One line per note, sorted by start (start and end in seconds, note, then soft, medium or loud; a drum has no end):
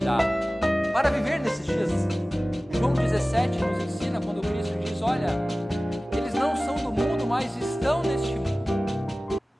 0.00 0.18 C2 loud
0.00 0.17 C3 medium
0.00 0.58 G3 medium
0.00 0.58 C#4 medium
0.00 0.17 D#4 soft
0.00 0.59 E4 medium
0.00 0.18 F4 soft
0.00 0.19 A#4 soft
0.00 0.16 D5 medium
0.00 0.20 D5 medium
0.17 0.59 A1 medium
0.17 1.02 A2 medium
0.17 1.01 E4 medium
0.17 1.02 G4 soft
0.17 0.63 E5 loud
0.17 kick medium
0.17 snare soft
0.21 1.03 B4 soft
0.21 1.04 C#5 medium
0.41 snare soft
0.61 0.81 E2 medium
0.61 0.89 G3 medium
0.61 0.90 C#4 medium
0.61 0.90 E4 medium
0.61 1.06 D#5 loud
0.61 cross-stick medium
0.61 snare soft
0.83 kick soft
0.83 snare soft
1.01 1.64 D2 loud
1.01 1.87 D3 medium
1.01 1.47 G#3 medium
1.01 1.47 C4 medium
1.01 1.86 F4 medium
1.01 1.87 G#4 soft
1.01 1.48 D5 medium
1.01 kick medium
1.01 snare soft
1.05 1.47 F4 medium
1.05 1.88 C5 soft
1.05 1.89 D5 medium
1.26 snare soft
1.47 1.52 C5 medium
1.47 cross-stick medium
1.47 snare soft
1.67 1.87 G#2 medium
1.67 2.28 F3 medium
1.67 2.28 B3 medium
1.67 2.28 D#4 medium
1.67 2.49 B4 medium
1.67 kick soft
1.67 snare soft
1.86 2.28 G1 medium
1.86 2.72 G2 medium
1.86 2.69 D#4 medium
1.86 2.72 F4 soft
1.86 2.72 B4 soft
1.86 kick medium
1.86 snare soft
1.92 2.74 D5 medium
2.10 cross-stick medium
2.10 snare soft
2.31 2.50 G1 medium
2.31 2.59 F3 medium
2.31 2.59 B3 soft
2.31 2.59 D#4 medium
2.31 snare soft
2.52 2.71 B1 medium
2.52 kick soft
2.52 snare soft
2.70 3.33 C2 loud
2.70 3.56 C3 medium
2.70 3.15 F3 medium
2.70 3.16 A#3 medium
2.70 4.38 D#4 medium
2.70 3.16 D#4 medium
2.70 4.39 F4 medium
2.70 4.40 A#4 soft
2.70 kick medium
2.70 cross-stick medium
2.70 snare soft
2.77 4.41 D5 medium
2.95 3.17 D#5 medium
2.95 snare soft
3.16 3.57 D5 medium
3.16 snare soft
3.37 3.57 G2 medium
3.37 3.97 F3 medium
3.37 3.97 A#3 medium
3.37 3.97 D#4 medium
3.37 kick soft
3.37 cross-stick medium
3.37 snare soft
3.57 3.98 G2 medium
3.57 4.41 G2 medium
3.57 kick medium
3.57 snare soft
3.62 3.81 C5 medium
3.79 snare soft
4.00 4.20 G2 medium
4.00 4.40 F3 medium
4.00 4.40 A#3 medium
4.00 4.40 D#4 medium
4.00 cross-stick medium
4.00 snare soft
4.21 kick soft
4.21 snare soft
4.40 5.02 F2 loud
4.40 5.26 F2 medium
4.40 5.03 D#3 medium
4.40 5.03 G#3 medium
4.40 5.24 G4 medium
4.40 5.23 G#4 medium
4.40 5.25 C5 medium
4.40 kick medium
4.40 snare soft
4.44 5.04 C4 medium
4.44 5.06 D#5 medium
4.64 snare soft
4.85 cross-stick medium
4.85 snare soft
5.06 5.26 C2 medium
5.06 5.66 F3 medium
5.06 5.67 G#3 medium
5.06 5.67 D4 medium
5.06 5.26 D#5 medium
5.06 kick soft
5.06 snare soft
5.24 5.67 A#1 medium
5.24 6.10 A#2 medium
5.24 6.09 G#4 medium
5.24 6.10 C5 medium
5.24 5.29 F5 medium
5.24 kick medium
5.24 snare soft
5.28 6.11 D5 medium
5.28 6.12 F5 medium
5.49 cross-stick medium
5.49 snare soft
5.69 5.89 F2 medium
5.69 5.97 F3 medium
5.69 5.97 G#3 medium
5.69 5.97 D4 medium
5.69 6.09 G#5 soft
5.69 snare soft
5.91 kick soft
5.91 snare soft
6.08 6.72 D#2 medium
6.08 6.95 D#3 medium
6.08 6.24 A#3 medium
6.08 7.76 G4 medium
6.08 7.77 A#4 medium
6.12 6.25 D4 medium
6.12 6.25 G4 medium
6.12 7.78 D5 medium
6.12 7.79 F5 medium
6.12 kick medium
6.12 cross-stick medium
6.12 snare soft
6.33 6.93 A#3 medium
6.33 6.94 D4 medium
6.33 6.94 G4 medium
6.33 6.56 G5 loud
6.33 snare soft
6.55 snare soft
6.60 6.97 F5 medium
6.76 6.95 A#1 medium
6.76 kick soft
6.76 cross-stick medium
6.76 snare soft
6.96 7.36 A#1 medium
6.96 7.79 A#2 medium
6.96 7.39 A#3 medium
6.96 7.39 D4 medium
6.96 7.39 G4 medium
6.96 kick medium
6.96 snare soft
7.00 7.19 D#5 medium
7.18 snare soft
7.39 7.59 A#1 medium
7.39 cross-stick medium
7.39 snare soft
7.60 7.99 A#3 medium
7.60 8.00 E4 medium
7.60 8.00 G4 medium
7.60 kick soft
7.60 snare soft
7.79 8.41 C2 loud
7.79 8.64 C3 medium
7.79 9.39 G4 medium
7.79 9.39 A#4 medium
7.79 kick medium
7.79 snare soft
7.83 9.39 D5 medium
7.83 8.44 E5 medium
8.03 8.63 A#3 medium
8.03 8.63 E4 medium
8.03 8.64 G4 medium
8.03 snare soft
8.24 cross-stick medium
8.24 snare soft
8.45 8.64 G2 loud
8.45 8.65 E5 medium
8.45 kick soft
8.45 snare soft
8.66 8.86 G2 medium
8.66 9.39 G2 medium
8.66 9.09 A#3 medium
8.66 9.09 E4 medium
8.66 9.09 G4 medium
8.66 8.85 G5 medium
8.66 kick medium
8.66 snare soft
8.87 9.06 C2 medium
8.87 9.07 G5 medium
8.87 cross-stick medium
8.87 snare soft
9.08 9.27 A#1 medium
9.08 9.28 A#5 soft
9.08 snare soft
9.28 9.39 G1 medium
9.28 9.39 A3 medium
9.28 9.39 E4 medium
9.28 9.39 G4 medium
9.28 9.39 C6 soft
9.28 kick soft
9.28 snare soft